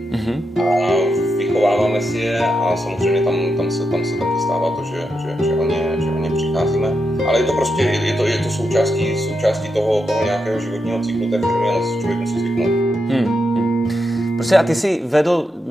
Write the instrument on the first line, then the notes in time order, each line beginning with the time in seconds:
steel-string acoustic guitar
Already playing: D#2 C4 F4 G#4
0.56 A#2 F4
0.88 G4
1.17 D4
1.49 F4
1.77 A#2 F4
2.08 D4
2.37 D4 A#4
2.70 G#4
2.97 A#2 G4
3.29 D4
3.58 D4
3.91 F4
4.18 A#2 A#4
4.77 C3
5.10 D3
5.38 D#2 D#3 G4
5.69 G#4
5.99 D#3
6.29 G4
6.58 A#2 G4
6.89 D#3
7.19 D#3 C5
7.49 A#4
7.79 G#2 D#3 C4 D#4 G#4
8.10 D#4
8.39 D#3
8.63 F4
8.71 G4
9.00 D#3 C5
9.30 D#4
9.61 D#3
9.91 C4
10.08 D#4
10.22 A#2 D5
10.54 D4
10.84 A#3
11.14 F4
11.43 A#2 A#4
11.76 F4
12.04 A#3 G#4
12.36 F4
12.57 F4
12.64 A#2 G4
12.94 G#4
13.25 A#3 A#4
13.56 F4
13.85 A#2
14.17 F4
14.46 A#3
14.76 F4